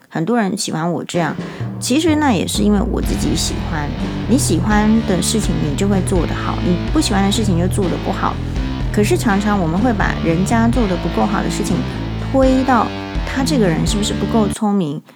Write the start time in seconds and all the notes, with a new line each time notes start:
1.14 snare
1.38 snare
1.60 high tom
2.08 mid tom
2.55 floor tom
2.78 floor tom
3.02 E1 E2 B2 E3, kick, open hi-hat
3.52 open hi-hat
3.98 G1 G2 D3, open hi-hat
4.03 snare
4.22 E1 E2 B2
4.47 open hi-hat
4.70 D2 D3 A3 D4, kick
4.95 open hi-hat
5.43 B1 B2 F#3, kick, open hi-hat
5.67 E1 E2 B2
5.92 snare, open hi-hat
6.15 A1 A2 E3 A3, kick
6.39 open hi-hat
6.87 B1 B2 F#3 B3, kick, open hi-hat
7.35 E1 E2 B2, open hi-hat
7.82 A1 A2 E3 A3, open hi-hat
7.86 snare
8.31 E1 E2 B2, open hi-hat
8.56 C2 C3 G3, kick
8.80 E1 E2 B2, kick, open hi-hat
9.28 A#1 A#2 F3, open hi-hat
9.51 E1 E2 B2
9.76 E1 E2 B2, snare, open hi-hat
10.01 D2 D3 A3 D4, kick
10.26 open hi-hat
10.48 E1 E2 B2
10.74 A1 A2 E3 A3, kick, open hi-hat
11.22 open hi-hat
11.70 C2 C3 G3, snare, open hi-hat
11.93 A1 A2 E3
12.19 open hi-hat
12.42 G2 G3 D4 G4, kick
12.67 open hi-hat
13.15 E2 E3 B3, kick, open hi-hat
13.39 A1 A2 E3
13.64 snare, open hi-hat
13.87 D2 D3 A3 D4, kick
14.11 open hi-hat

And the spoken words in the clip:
很多人喜欢我这样，其实那也是因为我自己喜欢。你喜欢的事情，你就会做得好；你不喜欢的事情，就做得不好。可是常常我们会把人家做的不够好的事情推到他这个人是不是不够聪明？